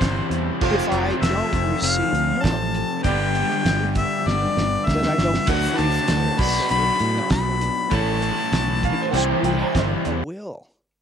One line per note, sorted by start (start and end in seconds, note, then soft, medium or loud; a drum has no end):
0.00 0.19 G1 medium
0.00 0.59 C3 loud
0.00 0.60 E3 loud
0.00 0.31 E3 medium
0.00 0.60 G3 loud
0.00 0.31 G3 medium
0.00 0.61 C4 loud
0.00 0.32 C4 medium
0.00 0.59 E4 medium
0.00 0.61 E4 loud
0.00 0.59 G4 medium
0.00 0.27 C5 medium
0.00 kick medium
0.00 snare loud
0.00 closed hi-hat loud
0.04 0.30 E4 medium
0.30 0.49 E2 medium
0.30 0.62 C4 medium
0.30 0.61 E4 medium
0.30 closed hi-hat medium
0.34 0.63 G3 medium
0.61 0.80 F1 medium
0.61 0.92 F2 medium
0.61 0.92 C3 medium
0.61 0.92 F3 medium
0.61 0.92 A3 medium
0.61 0.92 C4 loud
0.61 2.40 F4 medium
0.61 0.90 F4 loud
0.61 2.40 A4 medium
0.61 2.40 C5 loud
0.61 kick loud
0.61 crash medium
0.91 1.10 F1 medium
0.91 1.21 F3 soft
0.91 1.22 A3 soft
0.91 1.22 C4 medium
0.91 1.22 F4 medium
0.91 closed hi-hat medium
1.09 snare soft
1.22 1.40 F1 medium
1.22 1.52 F3 medium
1.22 1.53 A3 medium
1.22 1.53 C4 medium
1.22 1.52 F4 medium
1.22 1.79 E5 medium
1.22 snare loud
1.22 closed hi-hat loud
1.53 1.71 F1 medium
1.53 1.82 F3 soft
1.53 1.82 A3 medium
1.53 1.83 C4 medium
1.53 1.83 F4 medium
1.53 kick medium
1.53 closed hi-hat medium
1.82 2.01 F1 medium
1.82 2.13 F2 medium
1.82 2.13 C3 medium
1.82 2.13 F3 medium
1.82 2.13 A3 medium
1.82 2.13 C4 medium
1.82 2.12 F4 medium
1.82 2.44 F5 loud
1.82 closed hi-hat loud
2.13 2.31 D2 loud
2.13 2.41 F3 soft
2.13 2.42 A3 soft
2.13 2.43 C4 soft
2.13 2.43 F4 soft
2.13 closed hi-hat medium
2.42 2.81 A1 medium
2.42 2.73 F3 medium
2.42 2.74 A3 medium
2.42 2.74 C4 medium
2.42 2.73 F4 medium
2.42 3.05 F4 soft
2.42 3.05 A4 soft
2.42 3.05 C5 medium
2.42 3.03 A5 medium
2.42 kick medium
2.42 snare loud
2.42 closed hi-hat medium
2.74 3.05 F3 soft
2.74 3.05 A3 medium
2.74 3.05 C4 medium
2.74 3.04 F4 medium
2.74 closed hi-hat medium
3.03 3.42 G1 medium
3.03 3.35 G2 medium
3.03 3.35 D3 medium
3.03 3.35 G3 medium
3.03 3.35 B3 medium
3.03 3.35 D4 medium
3.03 5.45 G4 medium
3.03 3.34 G4 loud
3.03 5.44 B4 medium
3.03 5.44 D5 medium
3.03 3.91 G5 loud
3.03 kick loud
3.03 closed hi-hat medium
3.35 3.64 G3 soft
3.35 3.65 B3 soft
3.35 3.66 D4 soft
3.35 3.65 G4 medium
3.35 closed hi-hat medium
3.51 snare soft
3.65 4.02 G1 medium
3.65 3.96 G3 medium
3.65 3.96 B3 medium
3.65 3.95 D4 medium
3.65 3.94 G4 medium
3.65 snare loud
3.65 closed hi-hat medium
3.95 4.25 G3 soft
3.95 4.25 B3 soft
3.95 4.26 D4 soft
3.95 4.26 G4 medium
3.95 4.29 E5 medium
3.95 kick medium
3.95 closed hi-hat medium
4.25 4.45 G1 medium
4.25 4.56 G2 medium
4.25 4.56 D3 medium
4.25 4.56 G3 medium
4.25 4.57 B3 medium
4.25 4.57 D4 medium
4.25 4.56 G4 medium
4.25 4.88 D5 loud
4.25 snare medium
4.57 4.75 G1 medium
4.57 4.86 G3 soft
4.57 4.87 B3 soft
4.57 4.88 D4 soft
4.57 4.87 G4 soft
4.57 snare medium
4.86 5.05 D2 medium
4.86 5.17 G3 medium
4.86 5.17 B3 medium
4.86 5.17 D4 medium
4.86 5.16 G4 medium
4.86 5.51 E5 medium
4.86 kick medium
4.86 snare medium
5.03 snare medium
5.17 5.37 G1 medium
5.17 5.48 G3 soft
5.17 5.48 B3 soft
5.17 5.48 D4 soft
5.17 5.47 G4 medium
5.17 snare medium
5.34 snare medium
5.47 5.66 D2 medium
5.47 5.78 D3 medium
5.47 5.79 F#3 medium
5.47 5.79 A3 medium
5.47 5.78 D4 medium
5.47 6.39 F#4 medium
5.47 5.76 F#4 medium
5.47 6.40 A4 medium
5.47 6.39 D5 medium
5.47 5.79 F#5 medium
5.47 kick loud
5.47 closed hi-hat loud
5.47 crash loud
5.77 5.97 D2 medium
5.77 6.06 A3 soft
5.77 6.08 D4 soft
5.77 6.08 F#4 medium
5.77 6.41 A5 medium
5.77 closed hi-hat medium
6.07 6.28 D2 medium
6.07 6.38 F#3 medium
6.07 6.39 A3 medium
6.07 6.39 D4 medium
6.07 6.38 F#4 medium
6.07 snare loud
6.07 closed hi-hat loud
6.37 6.58 B1 medium
6.37 7.89 B2 medium
6.37 7.90 F#3 medium
6.37 6.69 D4 medium
6.37 6.70 F#4 medium
6.37 7.89 F#4 medium
6.37 7.89 B4 medium
6.37 7.89 D5 medium
6.37 6.70 B5 loud
6.37 kick loud
6.37 closed hi-hat medium
6.41 6.69 B3 soft
6.69 6.89 B1 medium
6.69 7.00 B2 medium
6.69 7.00 F#3 medium
6.69 7.00 B3 medium
6.69 7.00 D4 medium
6.69 6.99 F#4 loud
6.69 7.27 B5 loud
6.69 closed hi-hat loud
6.99 7.19 A2 medium
6.99 7.30 B3 soft
6.99 7.31 D4 soft
6.99 7.30 F#4 soft
6.99 closed hi-hat medium
7.30 7.68 B1 medium
7.30 7.61 F#3 medium
7.30 7.61 B3 medium
7.30 7.60 D4 medium
7.30 7.58 F#4 medium
7.30 7.97 B5 loud
7.30 kick medium
7.30 snare loud
7.30 closed hi-hat medium
7.59 7.91 B3 soft
7.59 7.91 D4 medium
7.59 7.91 F#4 medium
7.59 closed hi-hat medium
7.90 8.29 A1 medium
7.90 8.21 A2 medium
7.90 8.21 E3 medium
7.90 8.22 A3 medium
7.90 8.20 C#4 medium
7.90 9.11 E4 medium
7.90 8.19 E4 medium
7.90 9.11 A4 medium
7.90 9.11 C#5 medium
7.90 kick loud
7.90 closed hi-hat medium
7.95 9.15 A5 medium
8.20 8.51 C#4 soft
8.20 8.52 E4 medium
8.20 closed hi-hat medium
8.50 8.90 B1 medium
8.50 8.82 E3 medium
8.50 8.82 A3 medium
8.50 8.82 C#4 medium
8.50 8.80 E4 medium
8.50 snare loud
8.50 closed hi-hat medium
8.81 9.11 A3 soft
8.81 9.13 C#4 medium
8.81 9.12 E4 medium
8.81 kick medium
8.81 closed hi-hat medium
8.85 8.98 F5 medium
9.01 9.14 C5 medium
9.11 9.32 C2 medium
9.11 9.43 C3 medium
9.11 9.43 E3 loud
9.11 9.43 G3 medium
9.11 9.43 C4 loud
9.11 9.42 E4 loud
9.11 10.24 E4 medium
9.11 10.24 G4 medium
9.11 10.24 C5 medium
9.11 9.15 F#5 medium
9.11 closed hi-hat medium
9.16 9.29 G5 medium
9.31 9.44 C5 medium
9.43 9.62 C2 medium
9.43 9.73 G3 soft
9.43 9.73 C4 medium
9.43 9.74 E4 medium
9.43 9.58 G5 medium
9.43 closed hi-hat medium
9.61 9.73 C5 medium
9.73 9.94 G1 medium
9.73 10.04 E3 medium
9.73 10.05 G3 medium
9.73 10.04 C4 medium
9.73 10.17 E4 medium
9.73 10.03 E4 medium
9.73 10.19 C5 medium
9.73 kick medium
9.73 snare loud
9.73 closed hi-hat medium
10.04 10.24 E2 medium
10.04 10.24 G3 medium
10.04 10.24 C4 medium
10.04 10.24 E4 medium
10.04 closed hi-hat medium